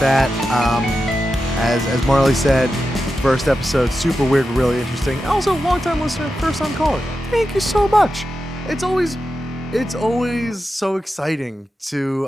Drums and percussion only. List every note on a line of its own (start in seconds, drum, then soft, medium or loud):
0.20 kick medium
0.20 crash medium
0.32 snare soft
0.42 snare loud
0.42 crash medium
0.65 kick medium
0.65 crash medium
0.88 crash medium
1.11 crash medium
1.34 kick loud
1.34 crash medium
1.57 crash medium
1.79 crash medium
2.03 kick medium
2.03 crash medium
2.25 snare loud
2.25 crash medium
2.48 kick medium
2.48 crash medium
2.72 snare medium
2.95 snare loud
3.07 snare medium
3.18 kick loud
3.18 crash medium
3.41 open hi-hat soft
3.64 open hi-hat medium
3.87 kick medium
3.87 open hi-hat soft
4.10 snare loud
4.10 open hi-hat medium
4.33 open hi-hat soft
4.56 kick medium
4.56 open hi-hat medium
4.79 open hi-hat soft
5.02 kick medium
5.02 open hi-hat medium
5.25 open hi-hat soft
5.47 open hi-hat medium
5.70 kick medium
5.70 open hi-hat soft
5.94 kick soft
6.05 high tom soft
6.16 mid tom medium
6.27 mid tom medium
6.40 kick medium
6.40 snare medium
6.51 mid tom medium
6.63 snare medium
6.74 floor tom medium
6.86 kick medium
6.86 crash medium
7.56 mid tom soft
7.66 floor tom medium
7.77 kick medium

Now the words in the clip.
that. Um, as as Marley said, first episode, super weird, really interesting. Also, long time listener, first time caller. Thank you so much. It's always it's always so exciting to